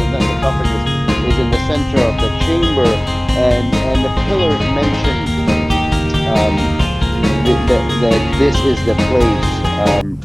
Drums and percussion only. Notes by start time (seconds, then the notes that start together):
0.20 snare, closed hi-hat
0.43 closed hi-hat
0.65 kick, closed hi-hat
0.87 closed hi-hat
1.08 snare, closed hi-hat
1.30 kick, closed hi-hat
1.52 kick, closed hi-hat
1.75 closed hi-hat
1.96 snare, closed hi-hat
2.19 kick, closed hi-hat
2.41 kick, closed hi-hat
2.63 kick, snare, closed hi-hat
2.85 snare, closed hi-hat
3.07 closed hi-hat
3.29 kick, closed hi-hat
3.51 kick, closed hi-hat
3.73 snare, closed hi-hat
3.95 kick, closed hi-hat
4.16 kick, snare
4.27 snare
4.49 snare
4.60 snare
4.82 snare
4.93 snare
5.04 kick, splash
5.26 closed hi-hat
5.48 snare, closed hi-hat
5.70 kick, closed hi-hat
5.92 kick, closed hi-hat
6.14 kick, closed hi-hat
6.35 snare, closed hi-hat
6.58 closed hi-hat
6.80 kick, closed hi-hat
7.02 kick, closed hi-hat
7.24 snare, closed hi-hat
7.46 closed hi-hat
7.67 kick, closed hi-hat
7.90 closed hi-hat
8.11 snare, closed hi-hat
8.33 kick, closed hi-hat
8.55 kick, closed hi-hat
8.77 closed hi-hat
8.99 snare, closed hi-hat
9.21 kick, closed hi-hat
9.43 kick, closed hi-hat
9.64 kick, snare, closed hi-hat
9.85 snare, closed hi-hat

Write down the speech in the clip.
and that sarcophagus is in the center of the chamber, and and the pillars mention. Um, that this is the place um,